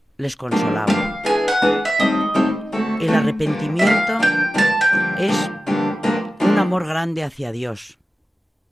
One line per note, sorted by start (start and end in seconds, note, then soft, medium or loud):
0.51 0.72 G2 medium
0.51 0.72 D3 medium
0.51 0.72 F3 medium
0.51 0.72 A#3 medium
0.51 0.73 D4 medium
0.51 0.73 G4 medium
0.87 0.99 G2 medium
0.87 0.99 D3 medium
0.87 0.99 F3 medium
0.87 0.99 A#3 medium
0.87 0.99 D4 medium
0.87 0.99 G4 medium
0.87 1.23 F5 medium
1.24 1.45 E3 medium
1.24 1.46 B3 medium
1.24 1.46 D4 medium
1.24 1.46 G#4 medium
1.24 1.47 G#5 medium
1.48 1.82 F#5 medium
1.62 1.73 E3 medium
1.62 1.73 B3 medium
1.62 1.73 D4 medium
1.62 1.73 G#4 medium
1.85 1.98 E5 medium
1.99 2.19 A2 medium
1.99 2.20 D#3 medium
1.99 2.20 G3 medium
1.99 2.20 C4 medium
1.99 2.20 G4 medium
1.99 2.20 A4 medium
1.99 2.69 D#5 medium
2.34 2.46 A2 medium
2.34 2.46 D#3 medium
2.34 2.46 G3 medium
2.34 2.46 C4 medium
2.34 2.46 G4 medium
2.34 2.46 A4 loud
2.72 2.93 D3 medium
2.72 2.93 A3 medium
2.72 2.93 C4 medium
2.72 2.93 F#4 medium
2.72 2.93 A4 medium
3.08 3.19 D3 medium
3.08 3.20 A3 medium
3.08 3.19 C4 medium
3.08 3.19 F#4 medium
3.08 3.20 A4 medium
3.45 3.66 G2 medium
3.45 3.67 D3 medium
3.45 3.66 F3 medium
3.45 3.67 A#3 medium
3.45 3.67 D4 medium
3.45 3.67 G4 medium
3.79 3.93 G2 medium
3.79 3.93 D3 medium
3.79 3.93 F3 medium
3.79 3.93 A#3 medium
3.79 3.93 D4 medium
3.79 3.93 G4 medium
3.79 3.83 E5 medium
3.87 4.22 F5 medium
4.19 4.40 G2 medium
4.19 4.40 D3 medium
4.19 4.40 F3 medium
4.19 4.40 A#3 medium
4.19 4.40 D4 medium
4.19 4.41 G4 medium
4.19 4.55 G5 medium
4.54 4.66 G2 medium
4.54 4.66 D3 medium
4.54 4.66 F3 medium
4.54 4.66 A#3 medium
4.54 4.67 D4 medium
4.54 4.67 G4 medium
4.58 4.78 A5 medium
4.81 6.00 G5 medium
4.91 5.13 G2 medium
4.91 5.13 D3 medium
4.91 5.13 F3 medium
4.91 5.14 A#3 medium
4.91 5.14 D4 medium
4.91 5.14 G4 medium
5.28 5.40 G2 medium
5.28 5.40 D3 medium
5.28 5.40 F3 medium
5.28 5.40 A#3 medium
5.28 5.40 D4 medium
5.28 5.40 G4 medium
5.66 5.87 G2 medium
5.66 5.87 D3 medium
5.66 5.87 F3 medium
5.66 5.88 A#3 medium
5.66 5.88 D4 medium
5.66 5.88 G4 medium
6.03 6.14 G2 medium
6.03 6.14 D3 medium
6.03 6.14 F3 medium
6.03 6.14 A#3 medium
6.03 6.14 D4 medium
6.03 6.15 G4 medium
6.40 6.58 G2 medium
6.40 6.58 D3 medium
6.40 6.58 F3 medium
6.40 6.59 A#3 medium
6.40 6.59 D4 medium
6.40 6.59 G4 medium